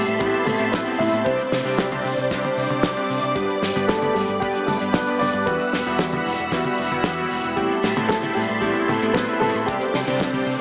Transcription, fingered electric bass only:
0.07 0.18 A2 loud
0.21 0.31 A1 medium
0.47 0.57 A2 medium
0.60 0.70 A2 medium
0.99 1.10 A2 medium
1.13 1.23 A2 loud
1.26 1.36 C2 loud
1.52 1.62 C3 loud
1.65 1.75 C3 loud
1.79 1.99 C2 medium
2.05 2.15 C3 loud
2.18 2.28 C3 loud
2.57 2.67 C3 loud
2.70 2.81 C3 medium
3.10 3.20 C3 medium
3.23 3.33 C3 medium
3.36 3.46 G1 loud
3.62 3.73 G2 loud
3.76 3.86 G2 loud
3.90 4.10 G1 medium
4.15 4.25 G2 loud
4.28 4.39 G2 loud
4.42 4.52 G1 medium
4.68 4.78 G2 medium
4.81 4.91 G2 medium
4.94 5.04 G1 loud
5.21 5.31 G2 medium
5.34 5.44 G2 loud
5.47 5.57 E2 loud
5.73 5.83 E1 loud
5.87 5.97 E1 loud
5.99 6.19 E2 medium
6.26 6.36 E1 loud
6.39 6.49 E1 loud
6.52 6.62 E2 loud
6.79 6.89 E1 medium
6.92 7.02 E1 loud
7.04 7.25 E2 medium
7.31 7.41 E1 medium
7.45 7.55 E1 medium
7.57 7.67 A1 loud
7.84 7.94 A2 loud
7.97 8.07 A2 loud
8.10 8.30 A1 medium
8.37 8.47 A2 loud
8.50 8.60 A2 loud
8.62 8.72 A1 medium
8.89 8.99 A2 loud
9.02 9.12 A2 medium
9.15 9.25 A1 loud
9.42 9.52 A2 medium
9.55 9.65 A2 loud
9.68 9.78 C2 loud
9.94 10.04 C3 loud
10.07 10.17 C3 loud
10.47 10.57 C3 loud

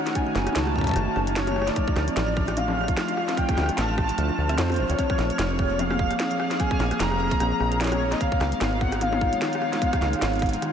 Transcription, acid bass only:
0.35 0.49 F#1 loud
0.56 0.90 C#2 medium
0.96 1.09 F#1 medium
1.16 1.71 F#1 medium
1.96 2.10 D2 medium
2.17 2.92 A1 medium
3.57 3.71 D2 loud
3.78 4.12 A1 medium
4.18 4.31 D2 medium
4.38 4.58 D2 medium
4.58 4.80 F2 loud
4.78 4.85 A1 medium
4.90 4.95 D2 medium
5.19 5.32 A#1 medium
5.39 6.14 F1 medium
6.80 6.93 A#1 loud
7.00 7.35 F1 medium
7.40 7.53 A#1 medium
7.60 8.15 A#1 medium
8.41 8.54 C#2 loud
8.61 9.36 G#1 medium
10.02 10.15 C#2 loud
10.22 10.57 G#1 medium

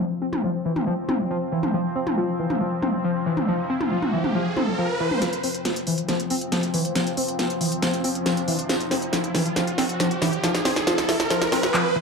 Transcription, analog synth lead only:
0.22 0.26 C4 medium
0.43 0.50 F3 medium
0.65 0.72 E3 medium
0.87 0.94 F3 medium
1.09 1.13 C4 medium
1.30 1.37 F3 medium
1.52 1.59 E3 medium
1.74 1.81 F3 medium
1.96 2.00 C4 medium
2.17 2.24 F3 medium
2.39 2.46 E3 medium
2.61 2.68 F3 medium
2.83 2.87 C4 medium
3.04 3.11 F3 medium
3.26 3.33 E3 medium
3.48 3.55 F3 medium
3.70 3.74 C4 medium
3.91 3.98 F3 medium
4.13 4.20 E3 medium
4.35 4.41 F3 medium
4.57 4.61 C4 medium
4.78 4.85 F3 medium
5.00 5.07 E3 medium
5.22 5.29 F3 medium
5.44 5.48 C4 medium
5.65 5.72 F3 medium
5.87 5.94 E3 medium
6.09 6.16 F3 medium
6.31 6.34 C4 medium
6.52 6.59 F3 medium
6.74 6.81 E3 medium
6.96 7.02 F3 medium
7.17 7.21 C4 medium
7.39 7.46 F3 medium
7.61 7.67 E3 medium
7.82 7.89 F3 medium
8.04 8.08 C4 medium
8.26 8.33 F3 medium
8.48 8.54 E3 medium
8.69 8.76 F3 medium
8.91 8.95 C4 medium
9.13 9.20 F3 medium
9.35 9.42 E3 medium
9.57 9.63 F3 medium
9.78 9.82 C4 medium
10.00 10.07 F3 medium
10.22 10.28 E3 medium
10.44 10.50 F3 medium
10.65 10.69 C4 medium
10.87 10.94 F3 medium
11.09 11.15 E3 medium
11.30 11.37 F3 medium
11.52 11.56 C4 medium
11.74 11.81 F3 medium
11.96 12.01 E3 medium

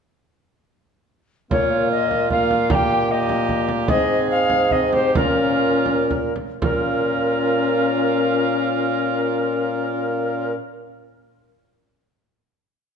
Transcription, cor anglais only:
1.51 2.27 F4 medium
2.31 2.69 F4 medium
2.71 3.09 G4 medium
3.11 3.91 G4 medium
3.89 4.72 G#4 medium
4.72 4.95 G#4 soft
4.94 5.18 G4 soft
5.17 6.36 F4 medium
6.62 10.54 F4 medium

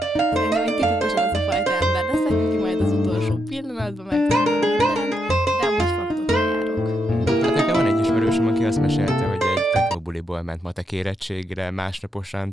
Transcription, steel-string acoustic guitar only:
0.00 0.29 F2 medium
0.15 1.30 D#4 medium
0.32 0.78 F2 medium
0.32 1.29 A3 medium
0.82 1.28 F2 medium
0.82 1.29 A4 medium
1.32 1.78 F2 medium
1.81 2.27 F2 medium
2.14 3.28 D#4 medium
2.30 2.76 F2 medium
2.30 3.28 A3 medium
2.80 3.12 G2 medium
3.12 3.30 A2 medium
3.30 3.76 A#2 medium
3.80 4.26 A#2 medium
4.12 4.78 D4 medium
4.29 4.75 A#2 medium
4.29 5.29 G#3 medium
4.79 5.25 A#2 medium
4.79 5.26 D4 medium
5.29 5.75 F2 medium
5.78 6.24 F2 medium
6.10 7.25 D#4 medium
6.28 6.74 F2 medium
6.28 7.26 A3 medium
6.77 7.09 A2 medium
7.09 7.26 A#2 medium
7.26 7.73 C3 medium
7.26 9.24 E3 medium
7.26 8.08 A#3 medium
7.26 9.25 E4 medium
7.26 9.25 G4 medium
7.77 8.23 C3 medium
8.09 8.26 A#3 medium
8.26 8.73 C3 medium
8.26 9.24 A#3 medium
8.76 9.08 D3 medium
9.08 9.26 C3 medium
9.26 9.72 A#2 medium
9.76 9.95 A#2 medium

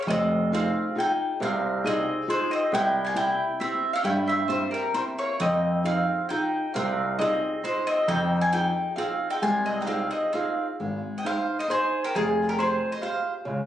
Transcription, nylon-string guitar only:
0.07 0.51 F3 medium
0.52 0.88 D#4 soft
0.52 0.88 F4 soft
0.52 0.88 G#4 soft
0.95 1.32 D#4 soft
0.95 1.32 F4 soft
0.95 1.33 G#4 medium
1.40 1.84 C3 medium
1.84 2.20 D#4 soft
1.84 2.20 F4 soft
1.84 2.21 G#4 soft
2.28 2.64 D#4 soft
2.28 2.64 F4 soft
2.28 2.64 G#4 medium
2.72 3.15 C3 medium
3.14 3.51 C4 soft
3.14 3.51 E4 soft
3.14 3.52 G4 medium
3.60 3.96 C4 soft
3.60 3.96 E4 soft
3.60 3.96 G4 soft
4.04 4.47 G3 medium
4.48 4.85 C4 soft
4.48 4.85 E4 soft
4.48 4.85 G4 soft
4.94 5.30 C4 soft
4.94 5.31 E4 soft
4.94 5.31 G4 soft
5.40 5.84 F3 medium
5.84 6.21 D#4 soft
5.84 6.21 F4 soft
5.84 6.21 G#4 soft
6.30 6.66 D#4 soft
6.30 6.66 F4 soft
6.30 6.66 G#4 medium
6.75 7.18 C3 medium
7.19 7.55 D#4 soft
7.19 7.55 F4 soft
7.19 7.55 G#4 soft
7.63 7.99 D#4 soft
7.63 7.99 F4 soft
7.63 7.99 G#4 medium
8.09 8.51 F3 medium
8.53 8.88 D#4 soft
8.53 8.88 F4 soft
8.53 8.88 G#4 soft
8.97 9.32 D#4 soft
8.97 9.32 F4 medium
8.97 9.33 G#4 medium
9.42 9.85 G#3 medium
9.87 10.24 D#4 soft
9.87 10.24 F4 soft
9.87 10.24 G#4 soft
10.34 10.70 D#4 soft
10.34 10.71 F4 soft
10.34 10.71 G#4 soft
10.80 11.23 G#3 medium
11.24 11.60 D#4 soft
11.24 11.60 G#4 soft
11.24 11.61 C5 soft
11.68 12.04 D#4 soft
11.68 12.05 G#4 soft
11.68 12.05 C5 soft
12.15 12.58 F3 medium
12.59 12.94 F4 soft
12.59 12.95 G#4 medium
12.59 12.94 G5 soft
13.02 13.37 F4 soft
13.02 13.38 G4 soft
13.02 13.38 G#4 medium
13.45 13.66 C#3 medium

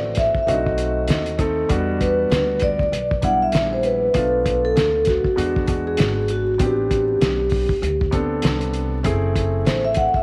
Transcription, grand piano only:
0.00 0.36 A3 medium
0.00 0.36 C4 medium
0.00 0.37 E4 medium
0.00 0.37 F#4 medium
0.46 1.30 A3 medium
0.46 1.31 C4 medium
0.46 0.55 D4 medium
0.46 1.31 F#4 medium
0.54 1.34 D#4 medium
1.38 1.66 A3 medium
1.38 1.67 C4 medium
1.38 1.67 D#4 medium
1.38 1.67 A4 medium
1.68 2.81 G3 medium
1.68 2.81 B3 medium
1.68 2.81 D4 medium
1.68 2.82 F#4 medium
3.21 4.06 G3 medium
3.21 4.06 B3 medium
3.21 4.06 D4 medium
3.21 4.07 E4 medium
4.13 5.25 A3 medium
4.13 5.26 B3 medium
4.13 5.26 D4 medium
4.13 5.27 F4 medium
5.35 5.64 G#3 medium
5.35 5.64 B3 medium
5.35 5.65 D4 medium
5.35 5.65 F#4 medium
5.66 6.51 G#3 medium
5.66 6.51 B3 medium
5.66 6.51 D4 medium
5.66 6.52 F#4 medium
6.58 7.70 B3 medium
6.58 7.71 C4 medium
6.58 7.71 D4 medium
6.58 7.71 G4 medium
8.11 8.95 B3 medium
8.11 8.96 C4 medium
8.11 8.96 D4 medium
8.11 8.97 A4 medium
9.03 10.15 A3 medium
9.03 10.16 C4 medium
9.03 10.16 E4 medium
9.03 10.16 G#4 medium

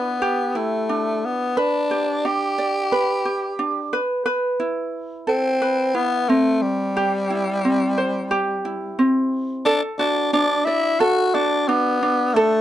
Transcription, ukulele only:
0.00 0.89 D4 medium
0.00 0.54 E4 medium
0.00 0.21 B4 medium
0.22 1.91 G4 medium
0.55 1.63 E4 medium
0.89 2.24 D4 medium
1.57 2.58 B4 medium
1.91 3.24 G4 medium
2.25 3.58 D4 medium
2.58 2.92 D5 medium
2.92 3.93 B4 medium
3.25 3.99 G4 medium
3.59 3.99 D4 medium
3.93 4.24 B4 medium
4.26 5.60 B4 medium
4.60 5.95 E4 medium
5.27 7.03 A4 medium
5.62 6.96 B4 medium
5.95 6.29 E4 medium
6.29 7.64 C4 medium
6.97 8.30 G4 medium
7.30 8.64 E4 medium
7.65 8.97 C4 medium
7.98 9.73 C5 medium
8.31 9.65 G4 medium
8.65 9.73 E4 medium
8.99 9.73 C4 medium
9.66 11.00 A4 medium
9.99 11.34 F#4 medium
10.33 11.67 D4 medium
10.67 11.00 D5 medium
11.00 12.36 A4 medium
11.35 12.61 F#4 medium
11.69 12.01 D4 medium
12.03 12.61 D4 medium
12.36 12.61 A4 medium

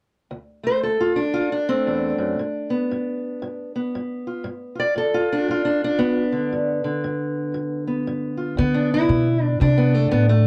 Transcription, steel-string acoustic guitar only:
0.31 0.79 D2 medium
0.63 1.00 A3 soft
0.63 0.83 C5 medium
0.83 1.32 D2 medium
0.83 1.16 A4 medium
1.00 1.18 F4 medium
1.16 1.51 D4 medium
1.34 1.84 D2 medium
1.34 1.52 F4 medium
1.52 1.85 D4 medium
1.69 2.40 A3 soft
1.69 2.39 C4 medium
1.86 2.18 E2 medium
1.86 3.94 D4 medium
2.18 2.39 F#2 medium
2.39 2.87 G2 medium
2.70 3.75 B3 soft
2.91 3.39 G2 medium
3.42 3.90 G2 medium
3.76 4.78 B3 soft
3.95 4.42 G2 medium
4.27 4.47 F4 soft
4.44 4.93 G2 medium
4.75 5.14 F4 soft
4.80 4.97 D5 medium
4.96 5.44 G2 medium
4.96 5.32 A4 medium
5.14 5.49 F4 medium
5.32 5.64 D4 medium
5.48 5.96 G2 medium
5.48 6.19 F4 medium
5.65 5.83 D4 medium
5.84 6.53 D4 medium
5.99 6.48 G2 medium
5.99 7.86 B3 medium
6.32 6.83 D3 soft
6.53 7.00 G2 medium
6.84 10.46 D3 soft
7.04 7.51 G2 medium
7.54 8.02 G2 medium
7.87 8.56 B3 soft
8.07 8.54 G2 medium
8.37 8.56 F4 soft
8.57 9.05 D2 medium
8.57 9.27 B3 medium
8.74 8.92 D4 medium
8.94 9.43 E4 medium
9.10 9.57 D2 medium
9.43 9.61 D4 medium
9.60 10.08 D2 medium
9.60 10.30 D4 medium
9.78 9.94 B3 medium
9.94 10.11 A3 medium
10.09 10.46 D2 medium
10.09 10.29 B3 medium
10.29 10.46 A3 medium

